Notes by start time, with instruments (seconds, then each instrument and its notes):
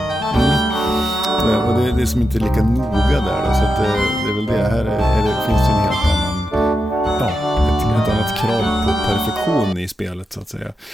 Already playing: trombone D#3, violin D#5
0.10 violin G5
0.21 trombone A3, violin A5
0.33 upright bass D2, trombone G3, accordion A3 D4 F#4, violin G5
0.41 trombone F#3
0.47 trombone G3
0.72 trombone F#3, accordion A3 D4 F#4, violin F#5
0.87 upright bass D2
1.25 accordion A3 D4 F#4
1.38 upright bass D2
1.65 upright bass F#2
1.91 upright bass D2
2.16 upright bass C2
2.41 upright bass C2, accordion C4 D#4 G4
2.78 accordion C4 D#4 G4
2.92 upright bass C2, trombone G3, violin G5
3.19 trombone F#3, violin F#5
3.29 accordion C4 D#4 G4
3.44 upright bass C2, trombone G3, violin G5
3.71 upright bass G2
3.84 violin A#5
3.96 upright bass D#2, trombone C4, violin C6
4.47 upright bass C2, accordion C4 D#4 G4
4.86 accordion C4 D#4 G4
4.99 upright bass C2, trombone A3, violin A5
5.26 trombone G3, violin G5
5.36 accordion C4 D#4 G4
5.43 trombone A#3
5.50 upright bass C2, trombone A3, violin A5
5.77 upright bass G2
5.88 trombone C4, violin C6
5.93 trombone C4, violin C6 D6
6.02 upright bass D#2, trombone D4, violin D6
6.52 upright bass D2, accordion A3 D4 F#4
6.90 accordion A3 D4 F#4
7.05 upright bass D2, trombone F#3, violin F#5
7.30 trombone D3, violin D5
7.42 accordion A3 D4 F#4
7.57 upright bass D2
7.82 upright bass A1
7.93 trombone D#3, violin D#5
8.06 upright bass F#2, trombone G3, violin G5
8.35 violin A5
8.45 trombone G3
8.49 violin G5
8.57 upright bass D2, trombone F#3, accordion A3 D4 F#4
8.62 violin F#5
8.84 trombone G3, violin G5
8.97 accordion A3 D4 F#4
9.09 upright bass D2, trombone F#3, violin F#5
9.36 violin D#5
9.46 accordion A3 D4 F#4
9.64 violin D5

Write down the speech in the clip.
mm, det, och det, det är som inte lika noga där då, så att det, det är väl det. Här är, är det, finns det en helt annan, ja, ett, ett annat krav på perfektion i spelet så att säga.